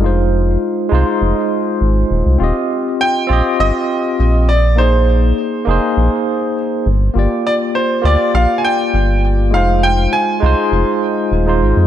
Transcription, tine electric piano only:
\new Staff \with { instrumentName = "Tine electric piano" } { \time 4/4 \key f \dorian \tempo 4 = 101 <aes ees' f' c''>4. <aes ees' f' c''>2~ <aes ees' f' c''>8 | <c' f' g' ees''>4. <c' f' g' ees''>2 r8 | <bes ees' aes' c''>4. <bes ees' aes' c''>2 r8 | <bes f' g' d''>4. <bes f' g' d''>2~ <bes f' g' d''>8 |
<aes ees' f' c''>4. <aes ees' f' c''>4.~ <aes ees' f' c''>16 <aes ees' f' c''>8. | }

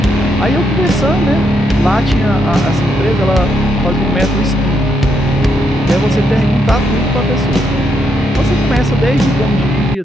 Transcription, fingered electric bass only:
\new Staff \with { instrumentName = "Fingered electric bass" } { \clef bass \time 4/4 \key cis \minor \tempo 4 = 72 e,,8 b,,8 e,,4 gis,,4 ais,,8 b,,8 | cis,,8 e,,8 gis,,4 e,,4 b,,4 | e,,8 b,,8 e,,4 gis,,4 ais,,8 b,,8 | }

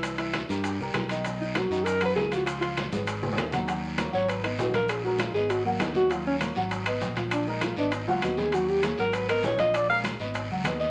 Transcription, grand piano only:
\new Staff \with { instrumentName = "Grand piano" } { \time 4/4 \key cis \mixolydian \tempo 4 = 198 <e e' e''>8 <e e' e''>4 <g g' bes'>4 <g g' bes'>4 <dis dis' dis''>8 | <dis dis''>4 <fis fis' ais'>8 <dis dis' dis''>4 <fis fis' ais'>4 <eis eis' eis''>8~ | <eis eis' eis''>8 <eis eis' eis''>4 <gis gis' b'>4 <gis gis' b'>4 <fis fis' fis''>8 | \key ees \minor <ges ges' ges''>4 <bes bes' des''>8 <ges ges' ges''>4 <ces' ces'' ees''>8 <ces' ces'' ees''>8 <f f' f''>8~ |
<f f' f''>8 <aes aes' bes'>4 <ces' ces'' ees''>4 <ges ges' ges''>8 <ces' ces'' ees''>4 | <ges ges' ges''>4 <bes bes' des''>8 <ges ges' ges''>4 <ces' ces'' ees''>8 <ces' ces'' ees''>8 <f f' f''>8~ | <f f' f''>8 <aes aes' bes'>4 <ces' ces'' ees''>4 <ges ges' ges''>8 <ces' ces'' ees''>4 | <ges ges' ges''>4 <bes bes' des''>8 <ges ges' ges''>4 <ces' ces'' ees''>8 <ces' ces''>8 <f f' f''>8~ |
<f f' f''>8 <aes aes' bes'>4 <ces' ces'' ees''>4 <ges ges' ges''>8 <ces' ces'' ees''>4 | }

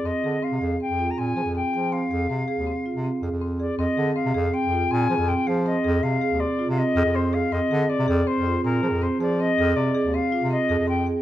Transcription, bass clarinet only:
\new Staff \with { instrumentName = "Bass clarinet" } { \clef bass \time 5/4 \key f \dorian \tempo 4 = 161 f,16 r16 d8 r16 c16 f,8 r16 f,8. bes,8 f16 f,8 r16 f8~ | f8 f,8 c8 r16 ees,8 r8 c8 r16 f,16 f,4~ f,16 | f,16 r16 d8 r16 c16 f,8 r16 f,8. bes,8 f16 f,8 r16 f8~ | f8 f,8 c8 r16 ees,8 r8 c8 r16 f,16 f,4~ f,16 |
f,16 r16 d8 r16 c16 f,8 r16 f,8. bes,8 f16 f,8 r16 f8~ | f8 f,8 c8 r16 ees,8 r8 c8 r16 f,16 f,4~ f,16 | }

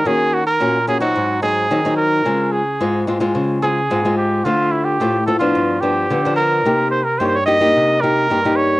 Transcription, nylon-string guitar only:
\new Staff \with { instrumentName = "Nylon-string guitar" } { \time 4/4 \key des \lydian \tempo 4 = 109 << { <bes des' ges'>8. r16 <bes des' ges'>16 r16 <bes des' ges'>16 <ges c' ees'>8. <ges c' ees'>8 <ges c' ees'>16 <ges c' ees'>8. | <aes c' f'>8. r16 <aes c' f'>8 <aes c' f'>16 <aes c' f'>8. <aes c' f'>16 r16 <aes c' f'>16 <aes c' f'>8. | <a c' f'>4 <a c' f'>16 r16 <a c' f'>16 <f ces' d'>8. <f b d'>8 <f b d'>16 <f b d'>8. | <bes ees' g'>8. r16 <bes ees' g'>16 r16 <bes ees' g'>16 <bes ees' g'>8. <bes ees' g'>8 <bes ees' g'>16 <bes ees' g'>8. | } \\ { ees4 bes,4 aes,4 ees4 | des4 aes,4 des4 aes,4 | d4 a,4 g,4 d4 | c4 g,4 c4 g,4 | } >> }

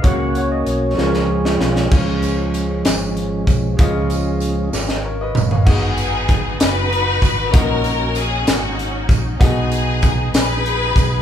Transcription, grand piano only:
<<
  \new Staff \with { instrumentName = "Grand piano" } { \time 6/8 \key cis \mixolydian \tempo 4. = 64 << { r2. | r2. | r2 <ais' cis''>16 <b' dis''>8 <cis'' eis''>16~ | <cis'' eis''>16 r2 r8. |
r2. | r2. | } \\ { <ais cis' fis' cis''>4. <gis cis' eis' cis''>4. | <gis cis' eis' cis''>2. | <gis cis' eis' dis''>2. | <b dis' fis' gis' dis''>2. |
<cis' dis' fis' ais' dis''>2. | <b dis' fis' gis' dis''>2. | } >> }
  \new Staff \with { instrumentName = "Grand piano" } { \clef bass \time 6/8 \key cis \mixolydian cis4. cis4. | cis4. r4. | cis4. r4. | gis,4. r4. |
ais,4. r4. | b,4. r4. | }
>>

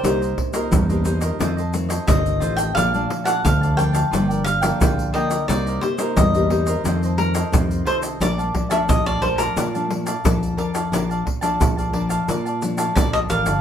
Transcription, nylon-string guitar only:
\new Staff \with { instrumentName = "Nylon-string guitar" } { \time 4/4 \key bes \major \tempo 4 = 88 << { <bes ees' g'>8. <bes ees' g'>8 <bes ees' g'>16 <bes ees' g'>8 <ees a c'>16 r16 <ees a c'>16 r16 <ees a c'>4 | <f a d'>16 <f a d'>8. <f a d'>8 <f a d'>16 r16 <f bes d'>8 r16 <f bes d'>8. <f bes d'>16 r16 | <bes ees' g'>8 <bes ees' g'>16 <bes ees' g'>8 <bes ees' g'>16 <bes ees' g'>16 r16 <ees a c'>8 <ees a c'>16 r16 <ees c'>4 | <f a d'>16 r16 <f a d'>16 <f a d'>8. <f a d'>8. <f a d'>16 <f a d'>16 r16 <f d'>8. r16 |
<f d'>8 r16 <f d'>8. <f d'>8. r16 <f a d'>8 <f d'>4 | } \\ { c4 g,4 f,4 c4 | bes,4 f,4 g,4 d4 | c4 g,4 f,4 c4 | bes,4 f,4 bes,4 f,4 |
bes,4 f,4 bes,4 f,4 | } >> }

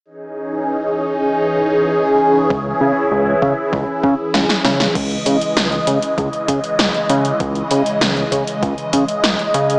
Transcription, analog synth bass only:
\new Staff \with { instrumentName = "Analog synth bass" } { \clef bass \time 4/4 \key cis \minor \tempo 4 = 98 r1 | cis,8 cis8 cis,8 cis8 cis,8 cis8 cis,8 cis8 | cis,8 cis8 cis,8 cis8 cis,8 cis8 cis,8 cis8 | cis,8 cis8 cis,8 cis8 cis,8 cis8 cis,8 cis8 | }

